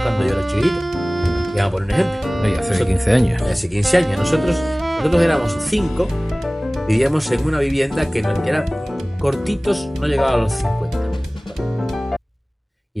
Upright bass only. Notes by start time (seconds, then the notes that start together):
Already playing: A#1
0.28 C2
0.60 D2
0.93 F2
1.25 G2
1.45 muted upright bass stroke
1.57 A2
1.90 G#2
2.21 G2
2.33 D#2
2.44 C2
2.55 D#2
2.87 C2
3.19 A#1
3.51 G1
3.84 G#1
4.16 A#1
4.47 C2
4.80 D2
5.00 muted upright bass stroke
5.12 E2
5.23 D2
5.34 C2
5.45 F#2
5.56 D2
5.66 C2
5.77 G1
6.08 A1
6.40 B1
6.73 G1
7.05 A1
7.36 B1
7.69 D2
8.02 E2
8.34 F#2
8.67 G2
8.86 muted upright bass stroke
8.98 F#2
9.32 E2
9.42 D2
9.53 B1
9.63 D2
9.95 C2
10.28 A#1
10.59 A#1
10.92 C2
11.24 D2
11.43 muted upright bass stroke
11.56 A#1
11.89 C2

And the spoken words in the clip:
cuando yo era chiquitito. No. Y vamos a poner un ejemplo No, y hace Nosotros- 15 años. hace 15 años. Nosotros, nosotros éramos cinco, vivíamos en una vivienda que, no- que era mm, cortitos, no llegaba a los 50 metros. Y